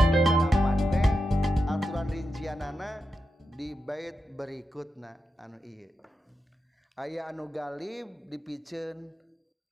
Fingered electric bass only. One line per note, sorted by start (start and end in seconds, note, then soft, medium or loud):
0.00 0.44 E2 medium
0.52 0.87 G1 medium
0.91 1.14 E1 medium
1.30 1.65 G1 medium
1.69 1.81 G2 medium
1.95 2.52 B1 medium
2.61 2.96 D2 medium
3.00 3.23 C2 medium
3.39 3.62 D2 medium
3.65 3.77 C2 medium
3.79 3.90 C3 medium
4.05 4.16 E2 medium
4.18 4.41 D2 medium
4.44 4.67 C2 medium